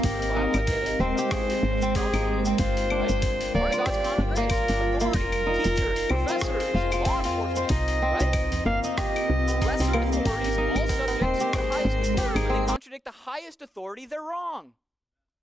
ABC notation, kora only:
X:1
M:4/4
L:1/16
Q:"Swing 16ths" 1/4=94
K:Ablyd
V:1 name="Kora"
G z E z3 C G A z2 C G E z C | F z D z3 B, F G z2 B, F D z B, | F z E z3 C F A z F F C F z c | E z C z3 B, E G z3 E C B, B, |
G z E z3 C G A z3 G E C C |]